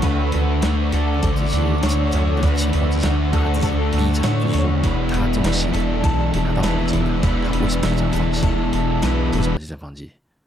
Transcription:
<<
  \new Staff \with { instrumentName = "Ambient pad" } { \time 4/4 \key d \lydian \tempo 4 = 100 << { d'''1 | cis'''1 | e'''1~ | e'''1 | } \\ { <d'' fis''>1~ | <d'' fis''>1 | <d'' a''>1~ | <d'' a''>1 | } >> }
  \new Staff \with { instrumentName = "Twelve-string acoustic guitar" } { \time 4/4 \key d \lydian b'4 r8 a'8 a'4 cis''8 cis''8 | b'4 r8 a'8 a'4 cis''8 cis''8 | b'4 r8 a'8 a''4 b'8 b'8 | b'4 r8 a'8 a''4 b'8 b'8 | }
  \new Staff \with { instrumentName = "Overdriven electric guitar" } { \time 4/4 \key d \lydian <d a d' fis'>8 <a d' fis'>8 <d a d' fis'>8 <a d' fis'>4 <a d' fis'>8 <d a d' fis'>4 | <d a d' fis'>8 <a d' fis'>8 <d a d' fis'>8 <a d' fis'>4 <a d' fis'>8 <d a d' fis'>4 | <e, b, e gis d' e'>8 <e gis d' e'>8 <e gis d' e'>8 <e gis d' e'>4 <e gis d' e'>8 <e gis d' e'>4 | <e, b, e gis d' e'>8 <e gis d' e'>8 <e gis d' e'>8 <e gis d' e'>4 <e gis d' e'>8 <e gis d' e'>4 | }
  \new Staff \with { instrumentName = "Distorted electric guitar" } { \clef bass \time 4/4 \key d \lydian <d a d'>4 <d a d'>8 <a d'>8 <d a d'>4 <d a d'>4 | <d a d'>4 <d a d'>8 <a d'>8 <d a d'>4 <d a d'>4 | <e, b, e>4 <e, b, e>8 <b, e>8 <e, b, e>4 <e, b, e>4 | <e, b, e>4 <e, b, e>8 <b, e>8 <e, b, e>4 <e, b, e>4 | }
  \new Staff \with { instrumentName = "Sub bass" } { \clef bass \time 4/4 \key d \lydian d,8 d,8 d,8 d,8 a,,8 d,8 d,8 d,8 | d,8 d,8 d,8 d,8 d,8 d,8 a,8 dis,8 | e,,8 e,,8 e,,8 e,,8 b,,8 e,,8 e,,8 e,,8 | e,,8 e,,8 e,,8 e,,8 e,,8 e,,8 b,,8 e,,8 | }
  \new DrumStaff \with { instrumentName = "Drums" } \drummode { \time 4/4 <hho bd>8 hho8 <hho sn>8 hho8 <hho bd>8 hho8 <hho sn>8 hho8 | <hho bd>8 hho8 <hho sn>8 <hho bd>8 <hho bd>8 hho8 <hho sn>8 hho8 | <hho bd>8 hho8 <hho sn>8 hho8 <hho bd>8 hho8 <hho sn>8 hho8 | <hho bd>8 hho8 <hho sn>8 hho8 <hho bd>8 hho8 <hho sn>8 hho8 | }
>>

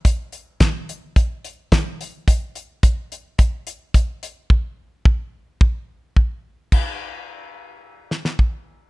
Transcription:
\new DrumStaff \with { instrumentName = "Drums" } \drummode { \time 4/4 \tempo 4 = 108 <hh bd>8 hh8 <hh bd sn>8 hh8 <hh bd>8 hh8 <hh bd sn>8 hh8 | <hh bd>8 hh8 <hh bd>8 hh8 <hh bd>8 hh8 <hh bd>8 hh8 | bd4 bd4 bd4 bd4 | <cymc bd>4 r4 r8 sn16 sn16 bd4 | }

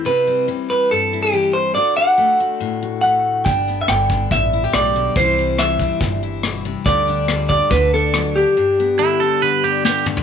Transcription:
<<
  \new Staff \with { instrumentName = "Clean electric guitar" } { \time 4/4 \key g \major \tempo 4 = 141 b'4 r8 b'8 a'8. g'8. c''8 | d''8 fis''2~ fis''8 fis''4 | \tuplet 3/2 { g''4~ g''16 e''16 } g''4 e''4 d''4 | c''4 e''4. r4. |
d''4. d''8 b'8 a'4 g'8~ | g'2. r4 | }
  \new Staff \with { instrumentName = "Clean electric guitar" } { \time 4/4 \key g \major r1 | r1 | r1 | r1 |
r1 | r4 e'8 a'8 b'8 g'8 g'8 r8 | }
  \new Staff \with { instrumentName = "Steel-string acoustic guitar" } { \time 4/4 \key g \major << { <c' e'>8 g4 c'4 e'4. | fis'8 d'4 fis'4 fis'4. | d'8 b4 d'4 e'16 g'4~ g'16 | <e g c' e'>8 g4 c'4 e'4. |
g'8 d'4 g'8 a'8 d'4 d'8 | d'8 b4 d'4 d'4. | } \\ { c4 e4 g,4 e4 | d4 a4 a,4 a4 | g,4 d4 g,4 a,8 b,8 | c4 e4 g,4 b,8 c8 |
d4 g4 d4 fis4 | g,4 d4 d4 d4 | } >> }
  \new Staff \with { instrumentName = "Upright bass" } { \clef bass \time 4/4 \key g \major r1 | r1 | g,,4 g,,4 a,,4 b,,4 | c,2 g,,2 |
d,2 d,2 | r1 | }
  \new DrumStaff \with { instrumentName = "Drums" } \drummode { \time 4/4 r4 r4 r4 r4 | r4 r4 r4 r4 | <hh bd>8 hh8 <hh ss>8 bd8 <hh bd>4 <hh ss>4 | <hh bd>8 hh8 <hh ss>8 bd8 <hh bd>4 <hh ss>4 |
<hh bd>8 hh8 <hh ss>8 bd8 <hh bd>4 <hh ss>4 | r4 r4 r4 sn8 toml16 tomfh16 | }
>>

